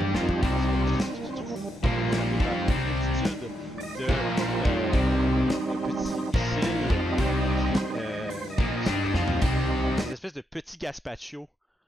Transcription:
0.00 0.12 G2 medium
0.00 0.13 G3 medium
0.00 0.13 D4 medium
0.00 0.14 G4 loud
0.00 0.14 G4 medium
0.00 mid tom medium
0.14 0.40 F2 medium
0.14 0.41 F3 medium
0.14 0.95 G3 medium
0.14 0.42 C4 medium
0.14 0.95 C4 soft
0.14 0.58 D#4 medium
0.14 0.42 F4 loud
0.14 0.28 A#4 medium
0.14 snare medium
0.29 0.42 G4 medium
0.29 kick medium
0.42 0.95 C2 medium
0.42 0.98 C3 medium
0.42 0.98 G3 medium
0.42 0.98 C4 loud
0.42 0.57 F4 medium
0.42 kick loud
0.42 open hi-hat medium
0.59 0.71 D#4 medium
0.74 0.86 F4 medium
0.86 0.98 D#4 medium
0.99 1.13 C4 medium
0.99 muted distorted electric guitar stroke medium
0.99 muted upright bass stroke soft
0.99 snare loud
0.99 open hi-hat medium
1.14 1.26 A#3 medium
1.29 1.41 C4 medium
1.42 1.55 A#3 medium
1.56 1.68 G3 medium
1.56 open hi-hat medium
1.83 2.36 A#1 medium
1.83 2.39 A#2 medium
1.83 2.21 F3 medium
1.83 2.39 F3 medium
1.83 2.11 G3 medium
1.83 2.39 A#3 medium
1.83 2.21 A#3 medium
1.83 2.21 F4 medium
1.83 kick medium
2.12 2.39 G3 loud
2.12 snare loud
2.12 open hi-hat medium
2.40 2.66 F2 medium
2.40 2.67 F3 medium
2.40 2.77 G3 medium
2.40 2.78 C4 medium
2.40 2.68 C4 medium
2.40 2.78 D#4 medium
2.40 2.68 F4 medium
2.40 kick medium
2.68 3.20 C2 medium
2.68 3.24 C3 loud
2.68 3.24 G3 medium
2.68 3.24 C4 loud
2.68 kick loud
2.68 open hi-hat medium
3.24 muted upright bass stroke soft
3.24 muted distorted electric guitar stroke medium
3.24 snare loud
3.24 open hi-hat medium
3.78 3.81 D5 medium
3.78 open hi-hat medium
3.83 3.95 D#5 loud
3.95 4.08 C5 medium
4.07 4.61 A#1 loud
4.07 4.64 A#2 medium
4.07 4.61 F3 medium
4.07 4.64 F3 medium
4.07 4.62 A#3 medium
4.07 4.65 A#3 loud
4.07 4.62 F4 medium
4.07 4.22 G4 medium
4.07 kick loud
4.19 4.23 D5 medium
4.23 4.36 D#5 loud
4.37 4.51 C5 medium
4.37 snare loud
4.37 open hi-hat medium
4.52 4.65 G4 medium
4.65 4.91 F2 medium
4.65 4.92 F3 medium
4.65 6.30 G3 medium
4.65 4.92 C4 medium
4.65 6.30 C4 soft
4.65 6.31 D#4 loud
4.65 4.93 F4 loud
4.65 kick loud
4.93 5.46 C2 medium
4.93 5.48 C3 medium
4.93 5.49 G3 loud
4.93 5.49 C4 loud
4.93 kick loud
4.93 open hi-hat medium
5.49 muted upright bass stroke soft
5.49 muted distorted electric guitar stroke medium
5.49 snare loud
5.49 open hi-hat medium
6.06 open hi-hat medium
6.34 6.86 A#1 medium
6.34 6.89 A#2 medium
6.34 6.87 F3 medium
6.34 6.89 F3 medium
6.34 6.88 A#3 soft
6.34 6.90 A#3 loud
6.34 6.88 F4 medium
6.34 kick loud
6.62 snare loud
6.62 open hi-hat medium
6.89 7.16 F2 medium
6.89 7.17 F3 medium
6.89 7.70 G3 soft
6.89 7.70 C4 soft
6.89 7.18 C4 medium
6.89 7.71 D#4 medium
6.89 7.18 F4 loud
6.89 kick loud
6.99 7.17 D#5 medium
7.17 7.70 C2 medium
7.17 7.73 C3 medium
7.17 7.74 G3 loud
7.17 7.74 C4 loud
7.17 7.36 C5 medium
7.17 kick loud
7.17 open hi-hat medium
7.36 7.53 D#5 medium
7.49 7.53 D5 medium
7.54 7.73 D#5 loud
7.72 7.98 G3 soft
7.72 7.98 C4 soft
7.72 7.99 D#4 medium
7.72 7.92 C5 medium
7.72 muted upright bass stroke soft
7.72 muted distorted electric guitar stroke medium
7.72 snare loud
7.72 open hi-hat medium
7.94 8.11 D#5 medium
8.07 8.11 D5 medium
8.12 8.30 D#5 loud
8.29 8.48 C5 medium
8.29 open hi-hat medium
8.50 8.67 D#5 medium
8.58 8.85 A#1 medium
8.58 8.85 A#2 medium
8.58 8.85 F3 medium
8.58 8.86 A#3 medium
8.58 kick loud
8.63 8.67 D5 medium
8.68 10.13 D#5 loud
8.86 9.12 G2 medium
8.86 9.13 G3 medium
8.86 9.13 D4 medium
8.86 9.14 G4 medium
8.86 snare loud
8.86 open hi-hat medium
9.14 9.40 F2 medium
9.14 9.41 F3 medium
9.14 9.94 G3 medium
9.14 9.94 C4 soft
9.14 9.41 C4 medium
9.14 9.95 D#4 medium
9.14 9.42 F4 loud
9.14 snare medium
9.28 floor tom medium
9.41 9.94 C2 medium
9.41 9.97 C3 medium
9.41 9.98 G3 medium
9.41 9.98 C4 loud
9.41 kick loud
9.41 open hi-hat medium
9.41 crash loud
9.97 muted upright bass stroke soft
9.97 muted distorted electric guitar stroke medium
9.97 snare loud
9.97 open hi-hat medium

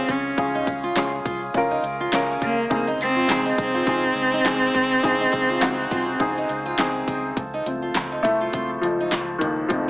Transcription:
0.00 0.39 C#3 medium
0.00 0.12 C4 loud
0.00 0.38 C#4 medium
0.00 2.70 D#4 medium
0.00 0.38 F4 medium
0.00 2.66 F4 medium
0.00 0.39 G#4 medium
0.00 7.33 G#4 medium
0.00 2.67 F5 medium
0.00 2.67 G#5 medium
0.09 0.32 C#2 medium
0.09 0.68 C#4 loud
0.09 kick medium
0.09 ride medium
0.38 0.62 C#2 loud
0.38 1.21 C#3 medium
0.38 0.84 C#4 medium
0.38 0.84 F4 medium
0.38 0.85 G#4 medium
0.38 kick loud
0.38 ride medium
0.55 0.66 D#4 medium
0.67 0.91 C#2 medium
0.67 kick medium
0.67 ride medium
0.83 1.11 F4 medium
0.96 1.19 C#2 loud
0.96 1.43 C#4 medium
0.96 1.43 F4 medium
0.96 1.43 G#4 medium
0.96 snare loud
0.96 clap medium
0.96 ride medium
1.25 1.49 C2 medium
1.25 1.41 F4 medium
1.25 kick loud
1.25 ride medium
1.54 1.78 C#2 loud
1.54 2.01 C#4 medium
1.54 2.02 F4 medium
1.54 2.02 A#4 loud
1.54 kick medium
1.54 ride medium
1.71 1.83 D#4 medium
1.83 2.07 C#2 loud
1.83 ride medium
2.00 2.12 F4 medium
2.12 2.36 C#2 loud
2.12 2.55 C#4 medium
2.12 2.59 C#4 loud
2.12 2.60 F4 medium
2.12 2.60 A#4 loud
2.12 snare loud
2.12 clap medium
2.12 ride medium
2.42 2.65 C#2 loud
2.42 2.69 A#3 loud
2.42 kick medium
2.42 ride medium
2.70 2.94 C#2 loud
2.70 3.54 C#3 medium
2.70 2.86 A#3 loud
2.70 3.17 C4 medium
2.70 3.17 D#4 medium
2.70 7.33 D#4 medium
2.70 3.17 G#4 medium
2.70 7.33 C5 medium
2.70 7.33 G#5 medium
2.70 kick loud
2.70 ride medium
2.87 2.99 D#4 medium
2.98 3.23 C#2 loud
2.98 3.55 C4 loud
2.98 ride medium
3.16 3.28 F4 medium
3.28 3.52 C#2 loud
3.28 3.75 C4 medium
3.28 3.75 D#4 medium
3.28 3.76 G#4 medium
3.28 snare loud
3.28 clap medium
3.28 ride medium
3.45 3.57 D#4 medium
3.58 3.82 C2 loud
3.58 6.76 C4 loud
3.58 kick loud
3.58 ride medium
3.74 3.86 F4 medium
3.86 4.11 C#2 loud
3.86 4.33 C4 medium
3.86 4.34 D#4 medium
3.86 4.03 F4 medium
3.86 4.34 G#4 medium
3.86 kick loud
3.86 ride medium
4.15 4.39 C#2 loud
4.15 ride medium
4.33 4.45 D#4 medium
4.44 4.69 C#2 medium
4.44 4.91 C4 loud
4.44 4.92 D#4 medium
4.44 4.92 G#4 loud
4.44 snare loud
4.44 clap medium
4.44 ride medium
4.75 4.99 C#2 medium
4.75 kick medium
4.75 ride medium
5.03 5.27 C#2 loud
5.03 5.87 C#3 medium
5.03 5.50 C4 medium
5.03 5.50 D#4 medium
5.03 5.51 G#4 loud
5.03 kick loud
5.03 ride medium
5.20 5.32 D#4 medium
5.33 5.57 C#2 medium
5.33 kick medium
5.33 ride medium
5.50 5.77 F4 medium
5.61 5.86 C#2 loud
5.61 6.08 C4 medium
5.61 6.08 D#4 medium
5.61 6.09 F#4 loud
5.61 snare loud
5.61 clap medium
5.61 ride medium
5.91 6.15 C2 medium
5.91 6.07 F4 medium
5.91 kick loud
5.91 ride medium
6.20 6.44 C#2 loud
6.20 6.66 C4 medium
6.20 6.67 D#4 medium
6.20 6.67 G#4 loud
6.20 kick loud
6.20 ride medium
6.38 6.49 D#4 medium
6.49 6.73 C#2 loud
6.49 ride medium
6.66 6.78 F4 medium
6.78 7.03 C#2 medium
6.78 7.25 C4 medium
6.78 7.22 C4 medium
6.78 7.25 D#4 medium
6.78 7.26 G#4 loud
6.78 snare loud
6.78 clap medium
6.78 ride medium
7.08 7.32 C#2 loud
7.08 kick medium
7.08 open hi-hat medium
7.08 ride medium
7.36 7.61 C#2 loud
7.36 9.90 F4 medium
7.36 9.90 A4 medium
7.36 9.90 C5 medium
7.36 9.90 A5 medium
7.36 kick loud
7.36 closed hi-hat medium
7.54 7.66 D#4 medium
7.66 7.90 C#2 medium
7.66 8.06 F3 soft
7.66 8.06 A3 soft
7.66 8.07 C4 medium
7.66 closed hi-hat medium
7.82 7.94 F4 medium
7.95 8.19 C#2 medium
7.95 snare loud
7.95 clap medium
7.95 closed hi-hat medium
8.12 8.24 D#4 medium
8.23 8.48 C2 medium
8.23 8.79 A2 medium
8.23 8.52 A3 loud
8.23 kick medium
8.23 closed hi-hat medium
8.41 8.53 F4 medium
8.53 8.77 C#2 medium
8.53 8.79 F3 soft
8.53 8.80 A3 soft
8.53 8.80 C4 soft
8.53 8.70 F4 medium
8.53 kick medium
8.53 closed hi-hat medium
8.81 9.07 C#2 loud
8.81 9.38 F2 medium
8.81 9.36 F3 medium
8.81 closed hi-hat medium
9.00 9.12 D#4 medium
9.11 9.36 C#2 medium
9.11 snare loud
9.11 clap medium
9.11 closed hi-hat medium
9.39 9.65 C#2 medium
9.39 9.49 D#2 medium
9.39 9.45 D#3 medium
9.39 kick medium
9.39 closed hi-hat medium
9.68 9.90 C#2 loud
9.68 9.70 F3 loud
9.68 9.90 F3 medium
9.68 9.90 A3 medium
9.68 9.90 C4 medium
9.68 kick loud
9.68 closed hi-hat medium
9.73 9.90 F2 medium

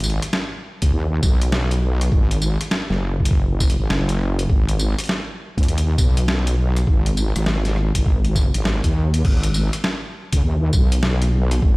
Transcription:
0.00 0.20 G#1 loud
0.00 closed hi-hat soft
0.00 tambourine medium
0.10 closed hi-hat soft
0.22 cross-stick soft
0.22 closed hi-hat medium
0.33 snare loud
0.82 0.91 C#2 medium
0.82 kick medium
0.82 closed hi-hat medium
0.93 1.21 D#2 loud
1.23 2.10 B1 loud
1.23 kick loud
1.23 tambourine medium
1.42 closed hi-hat medium
1.52 snare loud
1.71 closed hi-hat medium
2.01 cross-stick soft
2.01 closed hi-hat medium
2.12 2.57 G#1 loud
2.12 kick loud
2.31 closed hi-hat soft
2.42 tambourine medium
2.61 cross-stick soft
2.61 closed hi-hat medium
2.71 snare loud
2.90 3.76 F#1 loud
2.90 snare soft
3.20 kick medium
3.25 closed hi-hat medium
3.31 kick loud
3.60 kick loud
3.60 tambourine medium
3.70 closed hi-hat medium
3.79 3.88 G#1 loud
3.90 4.48 F#1 loud
3.90 snare loud
4.09 closed hi-hat soft
4.39 closed hi-hat medium
4.50 4.95 G#1 loud
4.50 kick loud
4.69 closed hi-hat medium
4.79 tambourine medium
4.98 cross-stick soft
4.98 closed hi-hat medium
4.98 closed hi-hat soft
4.98 closed hi-hat medium
5.04 closed hi-hat soft
5.05 closed hi-hat soft
5.07 snare loud
5.07 closed hi-hat soft
5.57 5.67 C#2 loud
5.57 kick medium
5.57 closed hi-hat soft
5.63 closed hi-hat soft
5.68 5.96 D#2 loud
5.68 closed hi-hat soft
5.78 closed hi-hat medium
5.98 6.85 B1 medium
5.98 kick loud
5.98 tambourine medium
6.17 closed hi-hat medium
6.28 snare loud
6.47 closed hi-hat medium
6.76 cross-stick soft
6.76 closed hi-hat medium
6.87 7.33 G#1 loud
6.87 kick loud
7.06 closed hi-hat medium
7.17 tambourine medium
7.36 7.92 G#1 loud
7.36 cross-stick soft
7.36 closed hi-hat medium
7.46 snare loud
7.65 snare soft
7.65 closed hi-hat soft
7.76 cross-stick soft
7.95 8.51 G#1 loud
7.95 kick medium
7.95 closed hi-hat medium
8.06 kick loud
8.25 closed hi-hat soft
8.36 kick loud
8.36 tambourine medium
8.54 8.81 G#1 loud
8.54 closed hi-hat medium
8.65 snare loud
8.84 9.23 D#2 loud
8.84 kick medium
8.84 closed hi-hat medium
9.14 closed hi-hat medium
9.25 9.70 G#1 medium
9.25 kick loud
9.25 crash medium
9.43 closed hi-hat medium
9.54 tambourine medium
9.73 cross-stick soft
9.73 closed hi-hat medium
9.84 snare loud
10.33 10.42 C#2 loud
10.33 kick medium
10.33 closed hi-hat medium
10.44 10.72 D#2 loud
10.73 11.61 B1 medium
10.73 kick loud
10.73 tambourine medium
10.92 closed hi-hat medium
11.03 snare loud
11.22 closed hi-hat medium
11.51 cross-stick soft
11.51 closed hi-hat medium
11.62 11.76 G#1 medium
11.62 kick loud

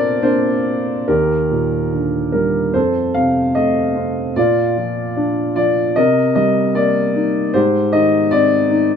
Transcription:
0.00 1.04 A#2 medium
0.00 0.22 A#3 medium
0.00 0.22 C4 soft
0.00 0.22 D4 medium
0.00 1.10 A4 medium
0.00 1.08 A#4 medium
0.00 0.23 C5 medium
0.00 0.25 D5 medium
0.22 1.05 A#3 soft
0.22 1.05 C4 soft
0.22 1.06 D4 medium
0.22 1.11 C5 medium
1.08 2.70 D#2 soft
1.08 2.71 G4 soft
1.08 2.31 A#4 medium
1.51 2.71 A#2 soft
1.92 2.72 D3 soft
2.32 2.74 G3 soft
2.32 2.75 A#4 medium
2.74 4.33 F2 soft
2.74 4.33 A4 medium
2.74 3.16 C5 medium
3.14 4.33 C3 soft
3.14 3.52 F5 medium
3.55 4.34 A3 soft
3.55 4.38 D#5 medium
3.96 4.35 C4 soft
4.36 5.92 A#2 medium
4.36 5.93 F4 medium
4.36 5.54 D5 medium
4.78 5.55 F3 soft
5.17 5.94 D4 soft
5.56 5.95 F3 soft
5.56 5.97 D5 medium
5.96 7.50 C3 medium
5.96 7.51 A#4 medium
5.96 6.34 D#5 medium
6.35 7.50 G3 soft
6.35 6.76 D#5 medium
6.75 7.51 A#3 soft
6.75 7.56 D5 medium
7.15 7.53 D#4 soft
7.54 8.96 G#2 medium
7.54 8.96 G4 medium
7.54 7.94 C5 medium
7.93 8.96 D#3 soft
7.93 8.33 D#5 medium
8.31 8.96 C4 medium
8.31 8.96 D5 medium
8.70 8.96 D#4 soft

